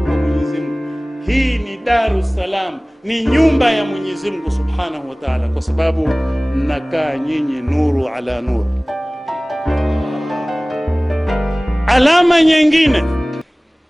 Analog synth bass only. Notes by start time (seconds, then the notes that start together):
0.08 D2
1.27 A#1
1.89 C2
2.07 C2
3.27 D2
4.47 C2
5.27 D2
5.67 D2
6.07 C2
7.67 E2
8.29 C2
8.47 C2
9.67 D2
10.87 D#2
11.27 G1
11.67 A#1
12.87 C2